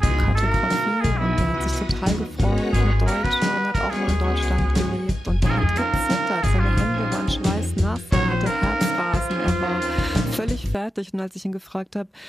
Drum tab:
RD |x-xxx-x-x-xxx-xx|x-xxx-xxx-xxx-xx|x-xxx-x-x-xxx-xx|x-xxx-xxx-xxx-xx|
HH |p-p-p-p-p-p-p-p-|p-p-p-p-p-p-p-p-|p-p-p-p-p-p-p-p-|p-p-p-p-p-p-p-p-|
SD |----o-------o-o-|----o--o----o---|---oo-----o-o-o-|----o-------o-o-|
BD |o--o--o-o--o--o-|---o--o----o--o-|o--o--o-o--o----|o--o--o----o--o-|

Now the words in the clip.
Kartografie und der hat sich total gefreut, eine Deutsche und hat auch mal in Deutschland gelebt und der hat gezittert. Seine Hände waren schweißnass, er hatte Herzrasen, er war völlig fertig und als ich ihn gefragt habe,